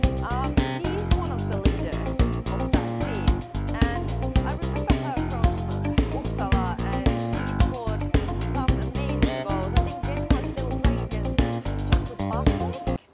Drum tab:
HH |xxxx-xxxxxxx-xxx|xxxx-xxxxxxx-xxx|xxxx-xxxxxxx-xxx|xxxx-xxxxxxx-xxx|
SD |----o-------o---|----o-------o---|----o-------o---|----o-------o---|
BD |o---o---o---o---|o---o---o---o---|o---o---o---o---|o---o---o---o---|

HH |xxxx-xxxxxxx-xxx|xxxx-xxxxxxx-xxx|
SD |----o-------o---|----o-------o---|
BD |o---o---o---o---|o---o---o---o---|